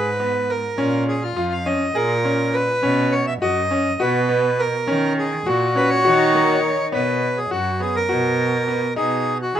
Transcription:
Already playing: G#2 B4
0.20 B3
0.50 A#4
0.78 A#2 C#4
1.08 G#4
1.23 F4
1.37 F2 F4
1.52 F5
1.66 C#4 D#5
1.95 A#2 G#4 A#4
2.25 C#4
2.54 B4
2.83 B2 C#4
3.12 C#5
3.27 E5
3.42 F#2 F#4 D#5
3.71 C#4
4.00 B2 F#4 B4 F#5
4.29 B3
4.59 A#4
4.87 D#3 C#4
5.19 G#4
5.46 A#2 F#4
5.75 C#4 B4
5.90 C#5
6.05 D#3 D#4 F#4
6.34 A#3 A#4
6.54 C#5
6.73 D#5
6.92 B2 B3 B4 C#5
7.37 G#4
7.51 F#2 F#4
7.80 B3 G#4
7.96 A#4
8.09 B2 F#4
8.68 B3
8.96 B2 D#4 G#4
9.42 F#4
9.55 D#3 E4 G#4

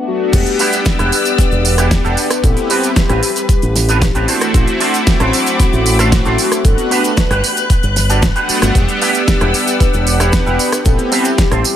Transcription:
0.06 A3 B3 D4 F#4
0.33 E1 B3 D4 G4 D5 F#5 E6, kick, closed hi-hat, crash, tambourine, cabasa
0.46 closed hi-hat, cabasa
0.59 D4 E4 G4 B4, open hi-hat, tambourine
0.72 B3 D4 G4 F#5, closed hi-hat, tambourine, cabasa
0.85 G4, kick, snare, closed hi-hat, tambourine, cabasa
0.99 E1 D4 E4 G4 B4, cross-stick, closed hi-hat, cabasa
1.12 open hi-hat, tambourine
1.25 closed hi-hat, tambourine, cabasa
1.38 B4, muted fingered electric bass stroke, kick, snare, closed hi-hat, tambourine, cabasa
1.52 E1, cabasa
1.65 open hi-hat, tambourine
1.78 B3 D4 E4 G4 B4 F#5, cross-stick, closed hi-hat, tambourine, cabasa
1.91 B4, kick, snare, closed hi-hat, tambourine, cabasa
2.04 E1 D4 E4 G4 A4, cabasa
2.17 B3 D4 F#4 G4, open hi-hat, tambourine
2.30 cross-stick, closed hi-hat, tambourine, cabasa
2.43 A1 B3 C4 E4 G4 A4 B4, kick, closed hi-hat, tambourine, cabasa
2.57 closed hi-hat, cabasa
2.70 C4 G4 A4 B4, open hi-hat, tambourine
2.83 B3 C4 E4 G4, closed hi-hat, tambourine, cabasa
2.96 kick, snare, closed hi-hat, tambourine, cabasa
3.09 A1 C4 G4 A4 B4, cross-stick, closed hi-hat, cabasa
3.23 open hi-hat, tambourine
3.36 closed hi-hat, tambourine, cabasa
3.49 kick, closed hi-hat, tambourine, cabasa
3.62 A1, closed hi-hat, cabasa
3.76 snare, open hi-hat, tambourine
3.88 C4 G4 A4 B4, closed hi-hat, tambourine, cabasa
4.02 kick, snare, closed hi-hat, tambourine, cabasa
4.14 A1 B3 C4 E4 G4 A4 B4, closed hi-hat, cabasa
4.27 A3 C4 D4 E4 F#4 A4 C5 F#5 D6, open hi-hat, tambourine
4.41 cross-stick, closed hi-hat, tambourine, cabasa
4.53 A1 A3 C4 E4 F#4, kick, closed hi-hat, tambourine, cabasa
4.67 closed hi-hat, cabasa
4.80 D4 F#4 A4 C5, open hi-hat, tambourine
4.93 A3 C4 E4 B5, closed hi-hat, tambourine, cabasa
5.07 F#4, kick, snare, closed hi-hat, tambourine, cabasa
5.20 A1 D4 F#4 A4 C5, cross-stick, closed hi-hat, cabasa
5.33 open hi-hat, tambourine
5.46 closed hi-hat, tambourine, cabasa
5.59 F#4, muted fingered electric bass stroke, kick, snare, closed hi-hat, tambourine, cabasa
5.73 A1, cabasa
5.86 open hi-hat, tambourine
5.99 A3 C4 D4 E4 F#4 A4 C5, cross-stick, closed hi-hat, tambourine, cabasa
6.12 kick, snare, closed hi-hat, tambourine, cabasa
6.25 A1 D4 F#4 A4 C5, cabasa
6.38 A3 C4 E4 F#4, open hi-hat, tambourine
6.52 cross-stick, closed hi-hat, tambourine, cabasa
6.64 G1 A3 B3 D4 F#4 A4 B4 F#6, kick, closed hi-hat, tambourine, cabasa
6.78 closed hi-hat, cabasa
6.90 D4 F#4 G4 B4, open hi-hat, tambourine
7.04 A3 B3 D4 F#4, closed hi-hat, tambourine, cabasa
7.17 kick, snare, closed hi-hat, tambourine, cabasa
7.30 G1 D4 F#4 G4 B4, cross-stick, closed hi-hat, cabasa
7.44 open hi-hat, tambourine
7.57 closed hi-hat, tambourine, cabasa
7.70 kick, closed hi-hat, tambourine, cabasa
7.83 G1, closed hi-hat, cabasa
7.96 snare, open hi-hat, tambourine
8.09 D4 F#4 G4 A4, closed hi-hat, tambourine, cabasa
8.22 kick, snare, closed hi-hat, tambourine, cabasa
8.35 A3 B3 D4 F#4 G4 B4 F#5, closed hi-hat, cabasa
8.49 F#4, muted fingered electric bass stroke, open hi-hat, tambourine
8.62 G1, cross-stick, closed hi-hat, tambourine, cabasa
8.75 E1 B3 D4 G4 D5 F#5 E6, kick, closed hi-hat, tambourine, cabasa
8.88 closed hi-hat, cabasa
9.01 D4 E4 G4 B4, open hi-hat, tambourine
9.14 B3 D4 G4 F#5, closed hi-hat, tambourine, cabasa
9.27 G4, kick, snare, closed hi-hat, tambourine, cabasa
9.41 E1 D4 E4 G4 B4, cross-stick, closed hi-hat, cabasa
9.54 open hi-hat, tambourine
9.67 closed hi-hat, tambourine, cabasa
9.80 B4, muted fingered electric bass stroke, kick, snare, closed hi-hat, tambourine, cabasa
9.94 E1, cabasa
10.07 open hi-hat, tambourine
10.19 B3 D4 E4 G4 B4 F#5, cross-stick, closed hi-hat, tambourine, cabasa
10.32 B4, kick, snare, closed hi-hat, tambourine, cabasa
10.46 E1 D4 E4 G4 B4, cabasa
10.59 B3 D4 F#4 G4, open hi-hat, tambourine
10.72 cross-stick, closed hi-hat, tambourine, cabasa
10.85 A1 B3 C4 E4 G4 A4, kick, closed hi-hat, tambourine, cabasa
10.99 closed hi-hat, cabasa
11.11 C4 G4 A4 B4, open hi-hat, tambourine
11.25 B3 C4 E4 G4, closed hi-hat, tambourine, cabasa
11.38 kick, snare, closed hi-hat, tambourine, cabasa
11.51 A1 C4 G4 A4 C5, cross-stick, closed hi-hat, cabasa
11.64 open hi-hat, tambourine

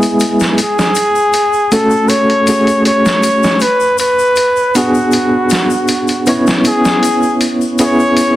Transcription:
Already playing: G#3 B3 E4 G#4
0.02 closed hi-hat, shaker
0.20 closed hi-hat, shaker
0.40 snare, shaker
0.58 G#4, closed hi-hat, shaker
0.79 snare, shaker
0.95 closed hi-hat, shaker
1.15 shaker
1.33 closed hi-hat, shaker
1.53 shaker
1.72 A3 C#4 F#4 A4, closed hi-hat, shaker
1.90 shaker
2.08 C#5, closed hi-hat, shaker
2.30 closed hi-hat
2.47 A3 C#4 F#4 G#4, closed hi-hat, shaker
2.67 closed hi-hat, shaker
2.85 C#5, closed hi-hat, shaker
3.06 snare, shaker
3.23 closed hi-hat, shaker
3.43 snare, shaker
3.60 B4, closed hi-hat, shaker
3.80 shaker
3.98 B4, closed hi-hat, shaker
4.19 shaker
4.36 closed hi-hat, shaker
4.56 shaker
4.75 B3 D4 F#4 G#4, closed hi-hat, shaker
4.94 shaker
5.11 closed hi-hat, shaker
5.50 snare, closed hi-hat, shaker
5.70 shaker
5.88 closed hi-hat, shaker
6.08 closed hi-hat, shaker
6.27 B3 C#4 E4 C#5, closed hi-hat, shaker
6.47 snare, shaker
6.65 G#4, closed hi-hat, shaker
6.85 snare, shaker
7.03 closed hi-hat, shaker
7.22 shaker
7.41 closed hi-hat, shaker
7.61 shaker
7.79 B3 C#4 E4 G#4, closed hi-hat, shaker
7.83 C#5
7.99 shaker
8.17 closed hi-hat, shaker

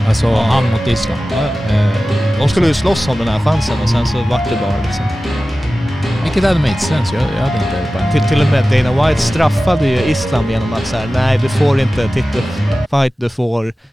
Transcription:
0.11 C#2 C#3 G#3, kick, ride
0.35 F2 C#3 G#3, ride
0.50 F#2 C#3 A#3 C#5, snare, ride
0.75 F2 C#3 A#3, ride
0.89 B1 C#3 G#3, kick, ride
1.09 B4
1.15 F2 C#3 G#3, ride
1.29 B1 C#3 A#3 E5, snare, ride
1.54 F2 C#3 A#3 C#5, ride
1.69 G#2 C#3 G#3 B4, kick, ride
1.93 B2 C#3 G#3 C#5, ride
2.08 G#2 C#3 A#3, snare, ride
2.33 G#2 C#3 A#3, ride
2.48 F2 C#3 G#3, kick, ride
2.72 C#2 C#3 G#3, ride
2.87 F2 C#3 A#3, kick, snare, ride
3.12 A#1 C#3 A#3, ride
3.26 G#1 G#2 D#3, kick, ride
3.52 C2 G#2 D#3 G#5, ride
3.66 C#2 G#2 F3 A#5, snare, ride
3.91 C2 G#2 F3 A#5, ride
4.05 F#1 G#2 D#3 G#5, kick, ride
4.30 C2 G#2 D#3 F5, ride
4.44 F#1 G#2 F3, snare, ride
4.69 C2 G#2 F3, ride
4.84 F#1 F#2 C#3 F#5, kick, ride
5.09 E2 F#2 C#3, ride
5.23 C#2 F#2 D#3, snare, ride
5.48 C#2 F#2 D#3, ride
5.62 A#1 F#2 C#3, kick, ride
5.87 F#1 F#2 C#3, ride
6.02 A#1 F#2 D#3, snare, ride
6.26 B1 F#2 D#3, snare, ride
6.41 C#2 C#3 G#3, kick, ride
6.66 F2 C#3 G#3 G#5, ride
6.81 F#2 C#3 A#3 A#5, snare, ride
7.05 F2 C#3 A#3 A#5, ride
7.20 B1 C#3 G#3 G#5, kick, ride
7.44 F2 C#3 G#3 F5, ride
7.59 B1 C#3 A#3, snare, ride
7.84 F2 C#3 A#3, ride
7.99 G#2 C#3 G#3 F5, kick, ride
8.24 B2 C#3 G#3, ride
8.38 G#2 C#3 A#3, snare, ride
8.63 G#2 C#3 A#3, ride
8.78 F2 C#3 G#3, kick, ride
9.02 C#2 C#3 G#3, ride
9.17 F2 C#3 A#3, kick, snare, ride
9.42 G#2 C#3 A#3, ride
9.53 C#2 C#3 D5, kick
9.57 G#3 D#5, ride
9.81 F2 C#3 G#3, ride
9.95 F#2 C#3 A#3 C#5, snare, ride
10.20 F2 C#3 A#3 A#4, ride
10.35 B1 C#3 G#3 G#4, kick, ride
10.60 F2 C#3 G#3, ride
10.74 B1 C#3 A#3, snare, ride
10.99 F2 C#3 A#3, ride
11.14 G#2 C#3 G#3, kick, ride
11.38 B2 C#3 G#3, ride
11.52 G#2 C#3 A#3, snare, ride
11.77 G#2 C#3 A#3, ride
11.92 F2 C#3 G#3, kick, ride
12.17 C#2 C#3 G#3, ride
12.32 F2 C#3 A#3, snare, ride
12.57 G#2 C#3 A#3, ride
12.67 C#3 D5
12.71 C#2 G#3 D#5, kick, ride

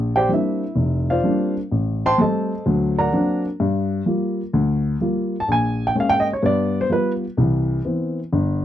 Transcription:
Already playing: A#1
0.16 G4 C5 D5 G5
0.29 G3 A#3 C4 D4
0.34 E4 E5
0.76 F1
1.10 F4 C5 D5 F5
1.24 G3 A#3 C4 D4
1.71 A1
2.06 C5 G5 A5 C6
2.18 G3 A3 C4 A4 C5 D#5 A5
2.66 D2 F#3
2.98 A#4 D5 F#5 A#5
3.12 F#3 A#3 C4 D4
3.60 G2
4.06 G3 A#3 F4
4.53 D2
5.01 G3 A#3 F4
5.40 A5
5.48 A#1 G#5
5.87 G5
5.96 G#3 A#3 C#4
6.00 F5
6.10 G5
6.20 D#5
6.33 C#5
6.43 G2 B3 D5
6.81 C5
6.90 G3 B3 F4 B4
7.37 C2 E3
7.85 E3 B3 C4
8.33 G1

